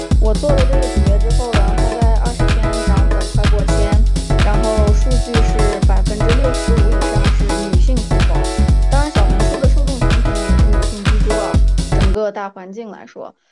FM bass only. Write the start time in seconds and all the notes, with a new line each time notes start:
0.11 F#1
0.49 F#1
0.73 F#1
0.96 C#2
1.30 F#1
1.54 E1
1.78 F#1
2.40 E1
2.63 E1
2.87 B1
3.35 E1
3.45 E1
3.68 G#1
3.92 F#1
4.30 F#1
4.54 F#1
4.78 C#2
5.11 F#1
5.35 E1
5.59 F#1
6.20 E1
6.44 E1
6.68 B1
7.16 E1
7.73 F#1
8.11 F#1
8.35 F#1
8.58 C#2
8.92 F#1
9.16 E1
9.40 F#1
10.01 E1
10.25 E1
10.49 B1
10.83 E1
11.54 F#1
11.92 F#1